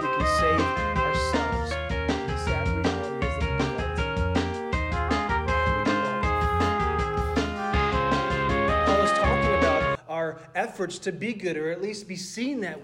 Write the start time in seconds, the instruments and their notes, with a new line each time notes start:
Already playing: clean electric guitar C4 G4
0.01 trumpet C5, closed hi-hat
0.19 fingered electric bass D#2, clean electric guitar D#4 C5, trumpet D#5, kick, closed hi-hat
0.39 clean electric guitar C4 G#4, kick, closed hi-hat
0.48 fingered electric bass F2
0.58 clean electric guitar C4 G4, trumpet C5, snare, closed hi-hat
0.76 fingered electric bass D#2, clean electric guitar G#3 F4, kick, snare, closed hi-hat
0.95 fingered electric bass D#3, clean electric guitar C4 G4, trumpet C5, kick, closed hi-hat
1.14 fingered electric bass D#2, kick, closed hi-hat
1.33 clean electric guitar A#3 F4, trumpet A#4, snare, closed hi-hat
1.52 fingered electric bass D#2, kick, open hi-hat
1.71 clean electric guitar F4 C#5, closed hi-hat
1.89 fingered electric bass D#2, clean electric guitar C#4 A#4, kick, closed hi-hat
2.08 clean electric guitar A#3 G4, snare, closed hi-hat
2.28 fingered electric bass D#2, clean electric guitar C4 G#4, kick, closed hi-hat
2.47 fingered electric bass F1, clean electric guitar C#4 A#4, kick, closed hi-hat
2.65 fingered electric bass F2, kick, closed hi-hat
2.84 clean electric guitar A#3 G4, snare, closed hi-hat
3.03 closed hi-hat
3.22 fingered electric bass D#2, clean electric guitar F4 C#5, kick, closed hi-hat
3.40 clean electric guitar C#4 A#4, kick, closed hi-hat
3.50 fingered electric bass C#2
3.59 clean electric guitar A#3 G4, snare, closed hi-hat
3.78 fingered electric bass D#2, clean electric guitar C4 G#4, kick, closed hi-hat
3.97 fingered electric bass D#3, clean electric guitar C#4 A#4, kick, closed hi-hat
4.16 fingered electric bass F2, kick, closed hi-hat
4.35 clean electric guitar A#3 G4, snare, closed hi-hat
4.54 closed hi-hat
4.72 fingered electric bass D#2, clean electric guitar D#4 C5, kick, closed hi-hat
4.91 fingered electric bass D#2, clean electric guitar C4 G#4, trumpet F4, kick, closed hi-hat
5.09 clean electric guitar G#3 F4, trumpet G#4, snare, closed hi-hat
5.29 fingered electric bass D#2, clean electric guitar A#3 G4, trumpet A#4, kick, closed hi-hat
5.47 fingered electric bass D#2, clean electric guitar C4 G#4, trumpet C5, kick, closed hi-hat
5.66 fingered electric bass G#2, kick, closed hi-hat
5.85 clean electric guitar G#3 F4, trumpet C5, snare, closed hi-hat
6.05 closed hi-hat
6.22 fingered electric bass D#2, clean electric guitar D#4 C5, trumpet G#4, kick, closed hi-hat
6.41 clean electric guitar C4 G#4, kick, closed hi-hat
6.52 fingered electric bass F2
6.60 clean electric guitar G#3 F4, snare, closed hi-hat
6.79 fingered electric bass D#2, clean electric guitar A#3 G4, kick, closed hi-hat
6.98 fingered electric bass D#3, clean electric guitar C4 G#4, kick, closed hi-hat
7.17 fingered electric bass D#2, kick, closed hi-hat
7.36 clean electric guitar G#3 F4, snare, closed hi-hat
7.56 trumpet G4, open hi-hat
7.73 fingered electric bass C#2, overdriven electric guitar C#3 G#3 C#4 F4, clean electric guitar G#3 F4, synth keys C#4 F4 G#4, trumpet G#4, kick, crash
7.92 fingered electric bass C#2, overdriven electric guitar G#3 C#4 F4, clean electric guitar C4 G#4, trumpet C5, kick, closed hi-hat
8.10 overdriven electric guitar C#3 G#3 C#4 F4, synth keys C#4 F4 G4, clean electric guitar C#4 G4, snare, closed hi-hat
8.30 fingered electric bass C#2, clean electric guitar G#3 F4, kick, snare, closed hi-hat
8.49 fingered electric bass G#1, overdriven electric guitar C#3 G#3 C#4 F4, clean electric guitar G#3 F4, synth keys C#4 F4 G#4, trumpet C#5, kick, closed hi-hat
8.68 fingered electric bass D#2, overdriven electric guitar G#3 C#4 F4, clean electric guitar C4 G#4, trumpet D#5, kick, closed hi-hat
8.86 overdriven electric guitar C#3 G#3 C#4 F4, clean electric guitar G#3 F4, synth keys C#4 F4 G#4, snare, closed hi-hat
9.05 overdriven electric guitar G#3 C#4 F4, clean electric guitar C4 G#4, closed hi-hat
9.24 fingered electric bass C#2, overdriven electric guitar C#3 G#3 C#4 F4, clean electric guitar G#3 F4, synth keys C#4 F4 A#4, trumpet C#5, kick, closed hi-hat
9.42 overdriven electric guitar G#3 C#4 F4, clean electric guitar C4 G#4, kick, closed hi-hat
9.53 fingered electric bass D#2
9.61 overdriven electric guitar C#3 G#3 C#4 F4, synth keys C#4 F4 G#4, clean electric guitar C#4 G4, snare, closed hi-hat
9.80 fingered electric bass C#2, clean electric guitar G#3 F4, kick, closed hi-hat